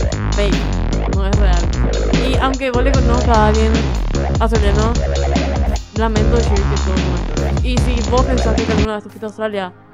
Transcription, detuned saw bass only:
0.12 0.91 G#1 loud
1.33 1.72 G#1 loud
1.73 1.82 B1 loud
3.34 4.13 C#2 medium
4.55 4.94 C#2 loud
6.56 7.35 C#2 loud
7.77 8.16 C#2 loud
8.58 8.76 E2 medium
8.78 8.85 C#2 loud

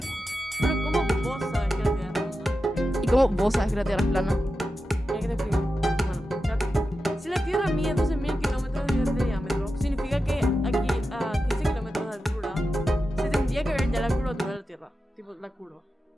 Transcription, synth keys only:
0.60 2.71 D#3 medium
0.60 2.72 G#3 medium
0.60 2.73 C4 medium
0.65 2.74 G4 medium
2.74 3.95 D#3 medium
2.74 3.96 G#3 medium
2.74 3.97 C4 medium
2.79 3.98 F4 medium
3.96 5.48 D#3 medium
3.96 5.49 A#3 medium
3.96 5.49 C#4 medium
4.02 5.50 G4 medium
5.49 7.61 D#3 medium
5.49 7.62 G#3 medium
5.49 7.63 C4 medium
5.54 7.64 G4 medium
7.64 8.85 D#3 medium
7.64 7.73 G3 soft
7.64 8.87 C4 medium
7.69 8.89 G#3 medium
7.69 8.88 F4 medium
8.87 10.38 D#3 medium
8.87 10.39 A#3 medium
8.87 10.39 C#4 medium
8.92 10.40 G4 medium
10.40 12.51 D#3 medium
10.40 12.52 G#3 medium
10.40 12.53 C4 medium
10.45 12.54 G3 medium
12.54 13.75 D#3 medium
12.54 13.76 G#3 medium
12.54 13.77 C4 medium
12.59 13.78 F4 medium
13.76 14.57 D#3 medium
13.76 14.57 A#3 medium
13.76 14.57 C#4 medium
13.81 14.57 G4 medium

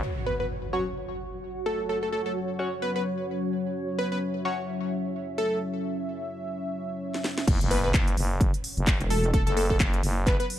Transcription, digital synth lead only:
0.26 0.35 B4 medium
0.40 0.46 B4 medium
1.66 1.86 A4 medium
1.89 1.98 A4 medium
2.03 2.09 A4 medium
2.12 2.21 A4 medium
2.26 2.32 A4 medium
2.82 2.91 B4 medium
2.96 3.02 B4 medium
3.99 4.07 B4 medium
4.12 4.18 B4 medium
5.38 5.58 A4 medium
7.71 7.79 B4 medium
7.84 7.90 B4 medium
9.10 9.31 A4 medium
9.34 9.42 A4 medium
9.47 9.53 A4 medium
9.57 9.65 A4 medium
9.70 9.76 A4 medium
10.27 10.35 B4 medium
10.40 10.46 B4 medium

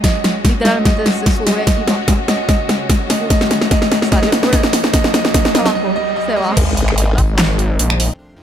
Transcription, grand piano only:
0.04 0.57 D#5 medium
0.65 0.84 D#5 medium
0.85 1.39 D#5 medium
1.47 1.65 D#5 medium
1.67 2.21 D#5 medium
2.28 2.47 D#5 medium
2.49 3.02 D#5 medium
3.10 3.29 D#5 medium
3.30 3.70 D#5 loud
3.71 4.10 D#5 medium
4.12 4.51 D#5 loud
4.53 4.92 D#5 loud
4.94 5.12 D#5 loud
5.14 5.33 D#5 loud
5.34 5.53 D#5 loud
5.55 5.74 D#5 loud
5.75 5.94 D#5 loud
5.96 6.15 D#5 loud
6.16 6.35 D#5 loud
6.36 6.55 D#5 loud

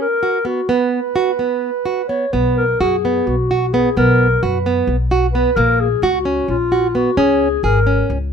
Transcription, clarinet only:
0.01 0.48 A#4 medium
0.46 0.71 F#4 medium
0.69 2.07 B4 medium
2.08 2.34 C#5 medium
2.32 2.56 B4 medium
2.57 2.82 A#4 medium
2.80 3.28 G#4 medium
3.27 3.74 F#4 medium
3.73 3.96 G#4 medium
3.98 4.44 A#4 medium
4.43 4.94 B4 medium
5.33 5.57 B4 medium
5.55 5.82 A#4 medium
5.80 6.05 G#4 medium
6.03 6.49 F#4 medium
6.49 6.97 F4 medium
6.95 7.19 F#4 medium
7.18 7.64 G#4 medium
7.64 8.13 A#4 medium

